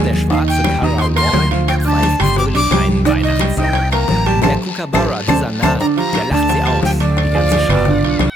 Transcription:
Already playing: fingered electric bass D#2, grand piano G#3 G#4 G#5
0.13 high bongo, high conga, short guiro
0.30 grand piano D#3 D#4 D#5, flute F5, high bongo, high conga, long guiro
0.48 flute G5, high conga, high timbale
0.64 grand piano G3 G4 G5, high bongo, high conga, high timbale, short guiro, claves
0.82 fingered electric bass D#2, grand piano D#4 D#5 D#6, flute A#5, high conga, short guiro
0.98 flute C6, high bongo, high conga, high timbale, long guiro
1.16 grand piano A#3 A#4 A#5, flute C6, high conga, high timbale, claves
1.33 fingered electric bass D2, high bongo, low bongo, high conga, low timbale, short guiro
1.51 grand piano F3 F4 F5, high conga, high timbale, short guiro
1.68 flute G5, high bongo, high conga, high timbale, long guiro, claves
1.85 grand piano D4 D5 D6, flute A5, high conga
2.02 high bongo, high conga, high timbale, short guiro
2.19 fingered electric bass G1, grand piano G3 G4 G5, flute C6, high bongo, high conga, low conga, high timbale, short guiro, claves
2.36 flute D6, high bongo, high conga, long guiro
2.54 fingered electric bass B1, grand piano D4 D5 D6, flute D6, high bongo, high conga, high timbale
2.71 fingered electric bass C2, grand piano G3 G4 G5, high bongo, low bongo, high conga, high timbale, low timbale, short guiro, claves
2.88 high bongo, high conga, short guiro
3.05 grand piano D#3 D#4 D#5, flute D5, high bongo, high conga, long guiro
3.23 flute D#5, high conga, high timbale
3.39 grand piano G3 G4 G5, high bongo, high conga, high timbale, short guiro, claves
3.57 fingered electric bass C2, grand piano D#4 D#5 D#6, flute G5, high conga, short guiro
3.73 high bongo, high conga, high timbale, long guiro
3.91 grand piano A#3 A#4 A#5, flute A#5, high conga, high timbale, claves
4.08 fingered electric bass A1, high bongo, low bongo, high conga, short guiro
4.26 grand piano G3 G4 G5, flute A5, high conga, high timbale, short guiro
4.42 fingered electric bass A1, grand piano G4 A4 C5, flute A5, low bongo, high conga, high timbale, long guiro, claves
4.93 fingered electric bass A1, grand piano G4 A4 C5, flute A5, low bongo, high conga, high timbale, long guiro, claves
5.28 fingered electric bass D2, grand piano A4 C5 D5, flute A5, low bongo, high conga, high timbale, claves
5.62 fingered electric bass D2, grand piano A4 C5 D5, flute A5, low bongo, high conga, high timbale, long guiro, claves
5.79 grand piano D3 D4 D5, flute A#5, high bongo, high conga, long guiro
5.96 grand piano F3 F4 G4, flute A#5, high conga, high timbale
6.13 high bongo, high conga, high timbale, short guiro, claves
6.31 fingered electric bass D2, grand piano D3 D4 D5, flute A5, high conga, short guiro
6.49 grand piano F3 F4 G4, high bongo, high conga, high timbale, long guiro
6.66 grand piano F3 F4 G4, high conga, high timbale, claves
6.83 fingered electric bass D2, flute G5, high bongo, low bongo, high conga, short guiro
7.00 grand piano D3 D4 D5, flute D5, high conga, high timbale, short guiro
7.17 high bongo, high conga, high timbale, long guiro, claves
7.35 grand piano F3 F4 G#4, high conga
7.51 grand piano F3 F4 G#4, high bongo, high conga, high timbale, short guiro
7.69 fingered electric bass G1, grand piano B2 B3 B4, high bongo, high conga, low conga, high timbale, short guiro, claves
7.85 grand piano D3 D4 F4, high bongo, high conga, low conga, long guiro
8.03 fingered electric bass B1, grand piano D3 D4 F4, high bongo, high conga, high timbale
8.19 fingered electric bass C2, high bongo, low bongo, high conga, high timbale, short guiro, claves

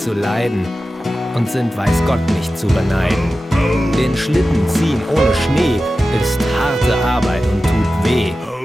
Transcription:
0.02 steel-string acoustic guitar E3 G#3 B3 E4
0.22 steel-string acoustic guitar B2 F#3 B3 D#4 F#4
0.42 steel-string acoustic guitar B3 D#4 F#4
0.63 steel-string acoustic guitar F#3 B3 D#4 F#4
1.04 steel-string acoustic guitar B2 F#3 B3 D#4 F#4
1.45 steel-string acoustic guitar F#3 B3 D#4 F#4
1.86 steel-string acoustic guitar E2 B2 E3 G#3 B3 E4, fingered electric bass E2, pedal steel guitar B4 D#5, kick, ride
2.07 steel-string acoustic guitar E3 G#3 B3 E4, pedal steel guitar E5, ride
2.27 steel-string acoustic guitar E3 G#3 B3 E4, snare, ride
2.49 ride
2.69 fingered electric bass B1, steel-string acoustic guitar E2 B2 E3 G#3 B3 E4, kick, ride
2.90 ride
3.10 steel-string acoustic guitar E3 G#3 B3 E4, snare, ride
3.31 ride
3.51 fingered electric bass A1, steel-string acoustic guitar A2 E3 A3 C#4 E4, pedal steel guitar B4 E5, kick, ride
3.72 steel-string acoustic guitar A3 C#4 E4, ride
3.77 pedal steel guitar C#5
3.92 steel-string acoustic guitar E3 A3 C#4 E4, snare, ride
4.14 ride
4.33 fingered electric bass E2, steel-string acoustic guitar A2 E3 A3 C#4 E4, kick, ride
4.55 ride
4.74 steel-string acoustic guitar E3 A3 C#4 E4, snare, ride
4.96 ride
5.15 fingered electric bass E1, steel-string acoustic guitar E2 B2 E3 G#3 B3 E4, pedal steel guitar C#5 E5, fiddle C#5, kick, ride
5.36 steel-string acoustic guitar E3 G#3 B3 E4, fiddle G#4, ride
5.42 pedal steel guitar B4
5.57 steel-string acoustic guitar E3 G#3 B3 E4, fiddle B4, snare, ride
5.78 fiddle C#5, ride
5.98 fingered electric bass B1, steel-string acoustic guitar E2 B2 E3 G#3 B3 E4, fiddle G#4, kick, ride
6.20 fiddle B4, ride
6.40 steel-string acoustic guitar E3 G#3 B3 E4, fiddle B4, snare, ride
6.61 ride
6.81 fingered electric bass B1, steel-string acoustic guitar B2 F#3 B3 D#4 F#4, pedal steel guitar B4 E5, kick, ride
7.02 steel-string acoustic guitar B3 D#4 F#4, pedal steel guitar D#5, ride
7.22 steel-string acoustic guitar F#3 B3 D#4 F#4, snare, ride
7.43 kick, ride
7.64 steel-string acoustic guitar E2 B2 E3 G#3 B3 G#4, fingered electric bass E2, pedal steel guitar B4 E5, kick, ride
7.84 ride
8.05 steel-string acoustic guitar E3 G#3 B3 G#4, snare, ride
8.25 steel-string acoustic guitar E3 G#3 B3 G#4, ride

